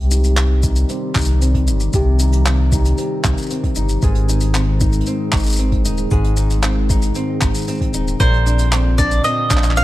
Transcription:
0.00 0.85 C2 medium
0.00 1.93 C3 medium
0.00 8.16 D#3 medium
0.00 3.99 G3 medium
0.00 9.84 C4 medium
0.00 1.94 G4 medium
0.00 3.99 G4 medium
0.11 0.63 D#4 medium
0.11 closed hi-hat soft
0.11 shaker medium
0.24 closed hi-hat soft
0.24 shaker soft
0.37 0.89 C4 medium
0.37 clap medium
0.37 closed hi-hat medium
0.37 shaker soft
0.63 1.15 D#4 medium
0.63 kick medium
0.63 shaker medium
0.76 shaker soft
0.89 1.41 C4 medium
0.89 closed hi-hat medium
0.89 shaker soft
1.15 1.70 C2 medium
1.15 1.67 D#4 medium
1.15 kick loud
1.15 clap medium
1.15 shaker soft
1.18 shaker soft
1.21 shaker medium
1.25 closed hi-hat soft
1.25 shaker medium
1.41 2.46 C4 medium
1.41 closed hi-hat medium
1.41 shaker medium
1.55 kick medium
1.55 closed hi-hat medium
1.68 1.88 G1 medium
1.68 2.20 D#4 medium
1.68 shaker medium
1.80 shaker medium
1.93 2.94 C2 medium
1.93 4.03 C3 medium
1.93 4.03 G4 medium
1.93 kick loud
1.93 closed hi-hat medium
1.93 shaker soft
2.19 2.72 D#4 medium
2.19 closed hi-hat soft
2.19 shaker medium
2.32 closed hi-hat medium
2.32 shaker medium
2.46 2.98 C4 medium
2.46 clap medium
2.46 closed hi-hat medium
2.46 shaker soft
2.72 3.24 D#4 medium
2.72 kick loud
2.72 shaker medium
2.85 closed hi-hat medium
2.85 shaker medium
2.98 3.50 C4 medium
2.98 closed hi-hat medium
2.98 shaker soft
3.24 3.35 C2 medium
3.24 3.76 D#4 medium
3.24 kick loud
3.24 clap medium
3.24 shaker medium
3.37 closed hi-hat soft
3.37 shaker soft
3.42 shaker soft
3.46 shaker soft
3.50 4.54 C4 medium
3.50 closed hi-hat medium
3.50 shaker soft
3.64 kick medium
3.64 closed hi-hat medium
3.75 3.97 G1 loud
3.75 4.28 D#4 medium
3.75 shaker medium
3.89 shaker medium
4.02 5.02 G#1 medium
4.02 6.10 G#2 medium
4.02 8.16 G#3 medium
4.02 8.16 G#4 medium
4.02 6.11 G#4 medium
4.02 kick loud
4.02 closed hi-hat medium
4.02 shaker soft
4.15 closed hi-hat medium
4.28 4.80 D#4 medium
4.28 closed hi-hat soft
4.28 shaker medium
4.41 closed hi-hat medium
4.41 shaker medium
4.55 5.07 C4 medium
4.55 clap medium
4.55 closed hi-hat medium
4.55 shaker soft
4.80 5.32 D#4 medium
4.80 kick loud
4.80 shaker medium
4.93 shaker soft
5.01 closed hi-hat medium
5.06 5.58 C4 medium
5.06 closed hi-hat medium
5.06 shaker soft
5.32 5.87 G#1 medium
5.32 5.84 D#4 medium
5.32 kick loud
5.32 clap medium
5.32 shaker soft
5.37 shaker soft
5.40 shaker soft
5.43 closed hi-hat medium
5.43 shaker soft
5.46 shaker medium
5.50 shaker medium
5.52 shaker medium
5.56 shaker medium
5.58 6.63 C4 medium
5.58 closed hi-hat medium
5.58 shaker soft
5.72 kick medium
5.72 closed hi-hat medium
5.85 6.05 D#1 medium
5.85 6.36 D#4 medium
5.85 shaker medium
5.98 shaker medium
6.11 7.11 G#1 medium
6.11 8.20 G#2 medium
6.11 8.20 G#4 medium
6.11 kick loud
6.11 closed hi-hat medium
6.11 shaker soft
6.24 closed hi-hat medium
6.37 6.89 D#4 medium
6.37 closed hi-hat soft
6.37 shaker medium
6.50 closed hi-hat medium
6.50 shaker medium
6.63 7.15 C4 medium
6.63 clap medium
6.63 closed hi-hat medium
6.63 shaker medium
6.89 7.40 D#4 medium
6.89 kick medium
6.89 closed hi-hat soft
6.89 shaker medium
7.02 closed hi-hat soft
7.02 shaker medium
7.15 7.68 C4 medium
7.15 closed hi-hat medium
7.15 shaker soft
7.41 7.52 G#1 medium
7.41 7.93 D#4 medium
7.41 kick loud
7.41 clap medium
7.41 shaker medium
7.54 closed hi-hat medium
7.54 shaker medium
7.58 shaker soft
7.61 shaker soft
7.64 closed hi-hat medium
7.64 shaker soft
7.68 8.49 C4 medium
7.68 shaker soft
7.71 shaker soft
7.74 shaker soft
7.78 kick medium
7.78 closed hi-hat medium
7.78 shaker soft
7.94 8.14 D#1 loud
7.94 8.25 D#4 medium
7.94 shaker medium
8.08 shaker medium
8.20 9.20 A#1 medium
8.20 9.84 A#2 medium
8.20 9.84 D3 medium
8.20 9.84 A#3 medium
8.20 9.84 F4 medium
8.20 9.84 A#4 medium
8.20 8.94 C5 medium
8.20 kick loud
8.20 closed hi-hat medium
8.20 shaker soft
8.34 closed hi-hat medium
8.46 8.98 D4 medium
8.46 closed hi-hat soft
8.46 shaker medium
8.59 closed hi-hat medium
8.59 shaker medium
8.72 9.23 C4 medium
8.72 clap medium
8.72 closed hi-hat medium
8.72 shaker medium
8.98 9.50 D4 medium
8.98 9.23 D5 medium
8.98 kick medium
8.98 shaker medium
9.11 closed hi-hat soft
9.11 shaker medium
9.24 9.75 C4 medium
9.24 9.73 D#5 medium
9.24 closed hi-hat medium
9.24 shaker soft
9.50 9.84 A#1 medium
9.50 9.84 D4 medium
9.50 kick loud
9.50 clap medium
9.50 shaker medium
9.57 clap soft
9.63 clap soft
9.63 closed hi-hat medium
9.63 shaker medium
9.71 clap soft
9.76 9.84 C4 medium
9.76 9.84 F5 loud
9.76 closed hi-hat medium
9.76 shaker soft

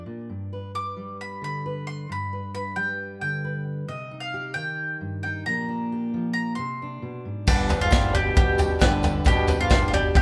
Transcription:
0.00 3.12 D4 soft
0.00 0.52 G4 soft
0.06 0.29 A#2 soft
0.29 2.06 G2 soft
0.53 0.74 B4 soft
0.75 1.64 B4 soft
0.75 1.16 D6 medium
0.97 2.76 G3 soft
1.21 1.43 B5 medium
1.42 2.06 D3 soft
1.42 1.87 B5 medium
1.66 2.07 B4 medium
1.87 2.07 C6 medium
2.09 3.86 G2 soft
2.09 2.53 B5 medium
2.33 2.53 B4 soft
2.55 3.43 B4 soft
2.55 2.75 B5 medium
2.76 4.55 G3 soft
2.76 3.18 G5 medium
3.21 3.86 D3 soft
3.21 3.63 G5 medium
3.45 3.86 B4 medium
3.89 4.56 C3 medium
3.89 4.20 D#5 medium
4.11 5.23 D#4 soft
4.20 4.56 F5 medium
4.34 5.49 G4 medium
4.54 5.45 D#3 soft
4.54 4.97 G5 medium
5.01 5.43 G2 soft
5.23 5.44 D#4 soft
5.23 5.46 G5 medium
5.46 6.58 A#2 medium
5.46 6.13 F3 soft
5.46 6.56 A#3 soft
5.46 5.68 D4 soft
5.46 5.91 G4 soft
5.46 6.32 A#5 medium
5.69 6.56 D4 soft
5.92 6.56 G4 soft
6.14 6.56 F3 medium
6.33 6.55 A#5 medium
6.55 7.02 C3 medium
6.55 7.20 C6 medium
6.82 7.46 D4 soft
7.02 7.25 B2 soft
7.25 7.48 G#2 soft
7.47 7.77 G1 loud
7.47 7.70 G2 medium
7.47 7.79 G2 medium
7.47 10.22 B2 medium
7.47 7.70 D3 medium
7.47 10.22 D3 medium
7.47 10.22 G3 medium
7.47 7.70 G3 medium
7.47 7.69 B3 medium
7.47 10.22 D4 medium
7.47 7.81 D4 medium
7.47 7.69 D4 medium
7.47 10.22 G4 medium
7.47 7.90 G4 medium
7.47 7.68 G4 medium
7.47 kick loud
7.47 floor tom medium
7.47 crash loud
7.47 tambourine medium
7.69 7.91 G3 soft
7.69 7.91 B3 soft
7.69 7.92 D4 medium
7.69 7.92 G4 medium
7.69 8.59 B4 medium
7.69 floor tom medium
7.69 tambourine medium
7.81 7.91 G1 medium
7.81 8.13 G#2 medium
7.81 8.14 F4 medium
7.91 8.32 G1 loud
7.91 8.14 G2 medium
7.91 8.14 D3 medium
7.91 8.14 G3 medium
7.91 8.13 B3 medium
7.91 8.12 D4 medium
7.91 8.35 G4 medium
7.91 8.11 G4 medium
7.91 kick loud
7.91 snare loud
7.91 floor tom medium
7.91 tambourine loud
8.12 8.36 B2 medium
8.12 8.34 G3 soft
8.12 8.34 B3 soft
8.12 8.35 D4 medium
8.12 8.35 G4 medium
8.12 8.35 G4 loud
8.12 9.04 D5 medium
8.12 floor tom medium
8.35 8.76 G1 loud
8.35 8.58 G3 medium
8.35 8.58 B3 medium
8.35 8.57 D4 medium
8.35 8.57 G4 medium
8.35 8.81 G4 medium
8.35 8.83 G4 loud
8.35 kick loud
8.35 floor tom medium
8.40 8.80 B2 medium
8.58 8.78 G3 soft
8.58 8.79 B3 medium
8.58 8.79 D4 medium
8.58 8.80 G4 medium
8.58 9.49 G5 medium
8.58 floor tom medium
8.58 tambourine medium
8.79 9.21 G1 loud
8.79 9.03 G2 medium
8.79 9.03 D3 medium
8.79 9.24 D3 medium
8.79 9.03 G3 medium
8.79 9.02 B3 medium
8.79 9.02 D4 medium
8.79 9.01 G4 medium
8.79 9.25 G4 medium
8.79 9.28 B4 loud
8.79 kick loud
8.79 snare loud
8.79 floor tom medium
8.79 tambourine medium
9.02 9.24 G3 soft
9.02 9.24 B3 soft
9.02 9.25 D4 medium
9.02 9.25 G4 medium
9.02 9.48 B4 medium
9.02 floor tom medium
9.02 tambourine medium
9.25 9.55 G1 loud
9.25 9.48 G2 medium
9.25 9.58 B2 loud
9.25 9.48 D3 medium
9.25 9.48 G3 medium
9.25 9.47 B3 medium
9.25 9.47 D4 medium
9.25 9.46 G4 medium
9.25 9.70 G4 loud
9.25 9.60 G4 loud
9.25 kick loud
9.25 floor tom medium
9.25 tambourine medium
9.47 9.70 G3 soft
9.47 9.70 B3 soft
9.47 9.70 D4 medium
9.47 9.70 G4 medium
9.47 10.22 B4 medium
9.47 floor tom medium
9.47 tambourine medium
9.59 9.69 G1 medium
9.59 9.85 G#2 medium
9.59 9.87 F4 loud
9.70 10.10 G1 medium
9.70 9.93 G2 medium
9.70 9.93 D3 medium
9.70 9.93 G3 medium
9.70 9.92 B3 medium
9.70 9.91 D4 medium
9.70 10.15 G4 medium
9.70 9.91 G4 medium
9.70 kick loud
9.70 snare loud
9.70 floor tom loud
9.70 tambourine medium
9.86 9.92 G#2 medium
9.86 9.93 F4 medium
9.92 10.13 B2 medium
9.92 10.13 G3 soft
9.92 10.13 B3 soft
9.92 10.14 D4 medium
9.92 10.15 G4 medium
9.92 10.15 G4 loud
9.92 10.22 D5 medium
9.92 floor tom medium
10.14 10.22 G1 loud
10.14 10.22 B2 medium
10.14 10.22 G3 medium
10.14 10.22 B3 medium
10.14 10.22 D4 medium
10.14 10.22 G4 medium
10.14 10.22 G4 loud
10.14 kick loud
10.14 floor tom medium

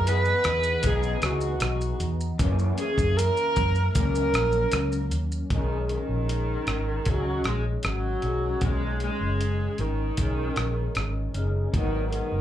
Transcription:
0.00 0.33 F#2 medium
0.04 0.81 E3 medium
0.04 0.82 B3 medium
0.04 0.84 D#4 medium
0.04 0.85 G#4 medium
0.04 0.87 B4 loud
0.04 closed hi-hat medium
0.04 shaker medium
0.25 shaker soft
0.44 0.76 E2 medium
0.44 cross-stick medium
0.44 closed hi-hat medium
0.44 shaker soft
0.63 shaker medium
0.81 1.15 B1 loud
0.81 2.39 E3 medium
0.81 2.39 B3 medium
0.81 2.40 D#4 medium
0.81 kick loud
0.81 closed hi-hat medium
0.81 shaker medium
0.86 1.26 G#4 loud
0.86 2.41 G#4 medium
1.03 shaker medium
1.22 1.54 C#2 medium
1.22 2.01 F#4 medium
1.22 cross-stick loud
1.22 closed hi-hat soft
1.22 shaker soft
1.41 shaker medium
1.60 1.93 B1 medium
1.60 cross-stick loud
1.60 closed hi-hat medium
1.60 shaker medium
1.81 shaker medium
2.00 2.31 E2 medium
2.00 closed hi-hat soft
2.00 shaker medium
2.20 shaker medium
2.38 2.78 F#2 medium
2.38 2.71 F#2 loud
2.38 2.78 E3 medium
2.38 2.78 A#3 medium
2.38 2.76 C#4 loud
2.38 kick loud
2.38 closed hi-hat medium
2.38 shaker medium
2.59 shaker medium
2.77 3.96 E3 soft
2.77 3.95 A#3 soft
2.77 3.98 C#4 soft
2.77 3.19 G#4 loud
2.77 closed hi-hat medium
2.77 shaker medium
2.98 3.29 F#2 medium
2.98 kick medium
2.98 shaker medium
3.17 3.94 A#4 loud
3.17 closed hi-hat medium
3.17 shaker medium
3.37 shaker medium
3.56 3.88 F#2 loud
3.56 kick medium
3.56 closed hi-hat soft
3.56 shaker soft
3.75 shaker medium
3.94 4.26 C#2 loud
3.94 5.50 F#2 medium
3.94 5.52 A#3 medium
3.94 5.07 A#4 loud
3.94 kick loud
3.94 closed hi-hat medium
3.94 shaker medium
3.99 5.54 C#4 medium
4.15 shaker medium
4.33 4.65 A#1 medium
4.33 cross-stick loud
4.33 closed hi-hat soft
4.33 shaker soft
4.52 shaker medium
4.72 5.11 C#2 medium
4.72 cross-stick loud
4.72 closed hi-hat medium
4.72 shaker medium
4.92 shaker medium
5.11 5.43 D#2 medium
5.11 closed hi-hat medium
5.11 shaker medium
5.32 shaker medium
5.50 5.97 B1 medium
5.50 7.06 D#3 medium
5.50 5.89 D#3 medium
5.50 7.08 G#3 medium
5.50 kick loud
5.50 closed hi-hat medium
5.54 7.08 C#4 medium
5.89 7.11 D#3 medium
5.89 closed hi-hat soft
6.09 6.56 A#1 medium
6.29 closed hi-hat medium
6.67 6.98 G#1 medium
6.67 cross-stick medium
6.67 closed hi-hat soft
7.05 7.38 C#2 medium
7.05 8.25 D#3 medium
7.05 8.24 G#3 medium
7.05 8.21 C#4 medium
7.05 kick medium
7.05 closed hi-hat medium
7.10 7.46 F#3 medium
7.44 7.76 A#1 medium
7.44 7.64 G#3 medium
7.44 cross-stick medium
7.44 closed hi-hat soft
7.83 8.15 G#1 medium
7.83 8.65 F#3 medium
7.83 cross-stick medium
7.83 closed hi-hat medium
8.22 8.54 B1 medium
8.22 8.61 D#3 soft
8.22 8.63 G#3 soft
8.22 8.61 C#4 soft
8.22 closed hi-hat soft
8.60 9.09 B1 medium
8.60 10.17 B2 medium
8.60 10.18 D#3 medium
8.60 9.02 G#3 medium
8.60 10.19 G#3 medium
8.60 kick loud
8.60 closed hi-hat medium
8.66 10.19 C#4 medium
9.00 9.82 G#3 medium
9.00 closed hi-hat soft
9.21 9.67 F#1 medium
9.41 closed hi-hat medium
9.78 10.10 G#1 medium
9.78 11.35 D#3 medium
9.78 closed hi-hat soft
10.17 10.49 B1 medium
10.17 11.37 D#3 medium
10.17 11.35 G#3 medium
10.17 11.33 C#4 medium
10.17 kick medium
10.17 closed hi-hat medium
10.56 10.88 A#1 medium
10.56 cross-stick medium
10.56 closed hi-hat soft
10.95 11.27 G#1 medium
10.95 cross-stick medium
10.95 closed hi-hat medium
11.34 11.66 F#1 medium
11.34 11.74 D#3 soft
11.34 11.74 G#3 soft
11.34 11.73 C#4 soft
11.34 closed hi-hat soft
11.72 12.20 G#1 medium
11.72 12.40 G#2 medium
11.72 12.40 F#3 medium
11.72 kick loud
11.72 closed hi-hat medium
11.76 12.11 D#3 medium
11.76 12.40 B3 medium
11.76 12.40 D#4 medium
12.13 12.40 D#3 medium
12.13 closed hi-hat soft
12.32 12.40 F#1 medium

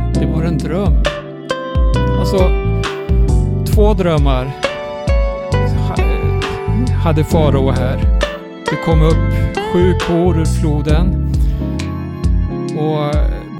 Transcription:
0.00 0.15 A#1 medium
0.00 0.16 F3 medium
0.00 0.16 G#3 medium
0.00 0.15 C4 medium
0.00 0.17 C#4 medium
0.00 0.17 D#4 medium
0.00 0.11 F4 medium
0.00 0.11 G#4 medium
0.00 0.13 F5 medium
0.14 0.86 C2 loud
0.14 1.74 D3 loud
0.14 1.74 G3 medium
0.14 1.75 B3 medium
0.14 1.75 C4 medium
0.14 1.75 E4 loud
0.14 3.25 G4 medium
0.14 3.25 D5 medium
0.14 3.25 E5 medium
0.14 closed hi-hat medium
0.60 closed hi-hat medium
0.86 kick medium
1.05 1.18 D5 loud
1.05 clap loud
1.05 closed hi-hat medium
1.50 1.95 C5 loud
1.50 closed hi-hat medium
1.75 kick medium
1.93 2.29 B1 loud
1.93 3.26 D3 medium
1.93 3.26 G3 medium
1.93 3.27 B3 medium
1.93 3.29 C4 medium
1.93 3.29 D4 medium
1.93 2.41 B4 loud
1.93 closed hi-hat medium
2.38 3.25 G4 medium
2.38 kick medium
2.38 closed hi-hat medium
2.65 2.80 A1 medium
2.84 clap loud
2.84 closed hi-hat medium
3.09 3.24 B1 medium
3.09 kick loud
3.27 4.35 G1 medium
3.27 4.87 D3 medium
3.27 4.88 G3 medium
3.27 4.88 A3 medium
3.27 4.88 B3 medium
3.27 4.88 F#4 medium
3.27 10.85 A4 medium
3.27 7.27 F#5 medium
3.27 10.85 A5 medium
3.27 6.13 A5 soft
3.27 7.27 B5 loud
3.27 kick loud
3.27 open hi-hat medium
3.73 kick loud
3.73 closed hi-hat medium
4.17 kick medium
4.17 closed hi-hat medium
4.63 5.09 D5 loud
4.63 clap loud
4.63 closed hi-hat medium
5.07 5.53 C#5 loud
5.07 7.72 E5 medium
5.07 kick medium
5.07 closed hi-hat medium
5.51 5.88 G1 loud
5.51 7.11 D3 medium
5.51 7.12 G3 medium
5.51 7.12 A3 medium
5.51 7.12 B3 medium
5.51 7.12 G4 medium
5.51 5.66 B4 loud
5.51 closed hi-hat medium
5.97 6.83 G4 medium
5.97 kick medium
5.97 closed hi-hat medium
6.23 6.38 F#1 medium
6.42 clap loud
6.42 closed hi-hat medium
6.68 6.83 A1 medium
6.87 7.22 F#1 medium
6.87 closed hi-hat medium
7.30 8.02 F1 loud
7.30 8.90 F3 medium
7.30 8.91 G3 medium
7.30 8.91 A3 medium
7.30 8.91 C4 medium
7.30 8.92 E4 loud
7.30 10.86 E5 medium
7.30 10.86 E6 loud
7.30 closed hi-hat medium
7.76 10.61 C5 medium
7.76 closed hi-hat medium
8.02 kick medium
8.21 8.35 D5 loud
8.21 clap loud
8.21 closed hi-hat medium
8.66 9.57 C5 loud
8.66 11.30 D5 medium
8.66 closed hi-hat medium
8.92 kick medium
9.09 9.46 G1 loud
9.09 10.70 F3 medium
9.09 10.70 G3 medium
9.09 10.70 A3 medium
9.09 10.70 C4 medium
9.09 10.71 E4 medium
9.09 closed hi-hat medium
9.55 10.42 A4 medium
9.55 closed hi-hat medium
9.81 9.96 F1 medium
10.00 11.30 B4 medium
10.00 clap loud
10.00 closed hi-hat medium
10.26 10.41 E1 medium
10.45 10.80 B1 medium
10.45 open hi-hat medium
10.88 11.79 C#2 medium
10.88 11.50 C#3 medium
10.88 11.50 F3 medium
10.88 11.50 G#3 medium
10.88 11.50 C4 medium
10.88 13.58 D#4 medium
10.88 11.51 D#4 loud
10.88 13.58 F4 medium
10.88 13.58 G#5 medium
10.88 13.58 C#6 medium
10.88 kick loud
10.88 closed hi-hat medium
11.34 kick medium
11.34 closed hi-hat medium
11.59 12.36 C#3 medium
11.59 12.36 F3 medium
11.59 12.36 G#3 medium
11.59 12.37 C4 medium
11.59 12.37 D#4 loud
11.79 12.14 F2 loud
11.79 finger snap loud
11.79 closed hi-hat medium
12.24 12.44 F2 medium
12.24 kick medium
12.24 closed hi-hat medium
12.49 13.58 C#3 medium
12.49 13.58 F3 medium
12.49 13.58 G#3 medium
12.49 13.58 C4 medium
12.49 13.58 F4 medium
12.69 closed hi-hat medium
13.13 kick medium
13.13 closed hi-hat medium

